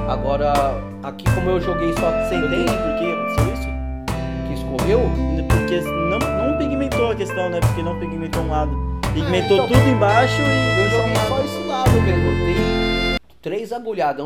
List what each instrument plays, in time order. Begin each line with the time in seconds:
Already playing: upright bass G1, steel-string acoustic guitar G2 A2, pedal steel guitar D5
0.55 steel-string acoustic guitar G2, cajon slap
0.91 cajon slap
1.26 upright bass F1, steel-string acoustic guitar F2, pedal steel guitar C5, cajon bass
1.63 pedal steel guitar D5
1.96 steel-string acoustic guitar F3 A3 C4 F4, pedal steel guitar E5, cajon slap
2.32 steel-string acoustic guitar C4 F4, pedal steel guitar F5
2.67 steel-string acoustic guitar F3 A3 C4 F4, pedal steel guitar E5, cajon slap
3.02 pedal steel guitar D5, cajon slap
3.38 upright bass C2, steel-string acoustic guitar C3, cajon bass
4.08 upright bass B1, steel-string acoustic guitar E3 G3 C4 E4, cajon slap
4.78 upright bass C2, steel-string acoustic guitar E3 G3 C4 E4, cajon slap
5.15 steel-string acoustic guitar C4 E4, cajon slap
5.50 upright bass D2, steel-string acoustic guitar D3, pedal steel guitar C5, cajon bass
5.86 pedal steel guitar D5
6.21 steel-string acoustic guitar B2, pedal steel guitar E5, cajon slap
6.92 steel-string acoustic guitar A2, pedal steel guitar D5, cajon slap
7.27 pedal steel guitar C5, cajon slap
7.62 upright bass G1, steel-string acoustic guitar G2, pedal steel guitar B4, cajon bass
8.33 upright bass C2, steel-string acoustic guitar F2, cajon slap
9.03 upright bass B1, steel-string acoustic guitar G2, cajon slap
9.38 fiddle G5, cajon slap
9.72 upright bass A1, steel-string acoustic guitar A2, pedal steel guitar E4 A4, tonewheel organ E4 A4 C5, fiddle E5, cajon bass
9.76 pedal steel guitar C5
10.08 fiddle E5
10.45 steel-string acoustic guitar A2, cajon slap
11.15 steel-string acoustic guitar G2, fiddle D5, cajon slap
11.86 upright bass F1, steel-string acoustic guitar F2, pedal steel guitar E4 A4 C5, tonewheel organ F4 A4 C5, fiddle C5, cajon bass
12.06 pedal steel guitar F4
12.56 steel-string acoustic guitar F3 A3 C4 F4, fiddle F5, cajon slap